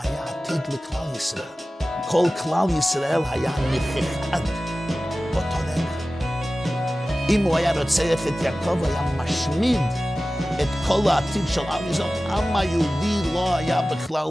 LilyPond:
<<
  \new Staff \with { instrumentName = "Fiddle" } { \time 4/4 \key e \major \tempo 4 = 136 r1 | r2 r8 cis''8 b'4 | dis''4 cis''4 b'4. a'8 | b'4. r8 b'8 cis''8 b'4 |
dis''4 cis''4 b'4. a'8 | b'4. r8 b'8 cis''8 fis''4 | e''4 e''4 cis''8 dis''8 cis''4 | b'8 dis''8 e''4. cis''4. | }
  \new Staff \with { instrumentName = "Steel-string acoustic guitar" } { \time 4/4 \key e \major <cis e gis dis' e'>4 <e gis dis' e'>8 <gis dis' e'>8 <e gis cis' e'>8 <gis cis' e'>4 <gis cis' e'>8 | <e, b, e gis b e'>4 <e gis b e'>8 <e gis b e'>8 <fis b cis' fis'>8 <b cis' fis'>4 <b cis' fis'>8 | <cis e gis dis' e'>8 <gis dis' e'>8 <cis e gis dis' e'>8 <gis dis' e'>8 <e gis cis' e'>4 <a, e gis cis' e'>8 <gis cis' e'>8 | <e, b, e gis b e'>8 <e gis b e'>8 <e, b, e gis b e'>8 <e gis b e'>8 <fis b cis' fis'>4 <b, fis b cis' fis'>8 <b cis' fis'>8 |
<cis e gis dis' e'>8 <gis dis' e'>8 <cis e gis dis' e'>8 <gis dis' e'>8 <e gis cis' e'>4 <a, e gis cis' e'>8 <gis cis' e'>8 | <e, b, e gis b e'>8 <e gis b e'>8 <e, b, e gis b e'>8 <e gis b e'>8 <fis b cis' fis'>4 <b, fis b cis' fis'>8 <b cis' fis'>8 | <cis e gis dis' e'>8 <gis dis' e'>8 <cis e gis dis' e'>8 <gis dis' e'>8 <e gis cis' e'>4 <a, e gis cis' e'>8 <gis cis' e'>8 | <e, b, e gis b e'>8 <e gis b e'>8 <e, b, e gis b e'>8 <e gis b e'>8 <fis b cis' fis'>4 <b, fis b cis' fis'>8 <b cis' fis'>8 | }
  \new Staff \with { instrumentName = "Overdriven electric guitar" } { \clef bass \time 4/4 \key e \major r1 | r1 | cis8 e8 e8 gis8 a,8 e8 gis8 cis'8 | e,8 b,8 e8 gis8 b,8 fis8 b8 cis'8 |
cis8 e8 e8 gis8 a,8 e8 gis8 cis'8 | e,8 b,8 e8 gis8 b,8 fis8 b8 cis'8 | cis8 e8 e8 gis8 a,8 e8 gis8 cis'8 | e,8 b,8 e8 gis8 b,8 fis8 b8 cis'8 | }
  \new Staff \with { instrumentName = "Fingered electric bass" } { \clef bass \time 4/4 \key e \major r1 | r1 | cis,2 a,,4 fis,,4 | e,,2 b,,4 b,4 |
cis,2 a,,4 f,,4 | e,,2 b,,4 b,,4 | cis,2 a,,4 f,,4 | e,,2 b,,4 b,4 | }
  \new DrumStaff \with { instrumentName = "Drums" } \drummode { \time 4/4 <hh bd>8 hh8 <hh ss>8 hh8 <hh bd>8 hh8 <hh ss>8 hh8 | <hh bd>8 hh8 <hh ss>8 hh8 <hh bd>8 hh8 tommh16 bd16 toml16 sn16 | <cymc bd>8 <hh bd>8 <hh sn>8 hh8 <hh bd>8 hh8 <hh sn>8 hh8 | <hh bd>8 <hh bd>8 <hh sn>8 hh8 <hh bd>8 hh8 <hh sn>8 hh8 |
<hh bd>8 <hh bd>8 <hh sn>8 hh8 <hh bd>8 hh8 <hh sn>8 hh8 | <hh bd>8 <hh bd>8 <hh sn>8 hh8 <hh bd>8 hh8 sn8 sn16 sn16 | <hh bd>8 <hh bd>8 <hh sn>8 hh8 <hh bd>8 hh8 <hh sn>8 hh8 | <hh bd>8 <hh bd>8 <hh sn>8 hh8 <hh bd>8 hh8 <hh sn>8 hh8 | }
>>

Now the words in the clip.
היה עתיד לכלל ישראל. כל כלל ישראל היה נכחד באותו רגע. אם הוא היה רוצח את יעקב, היה משמיד את כל העתיד של עם ישראל, העם היהודי לא היה בכלל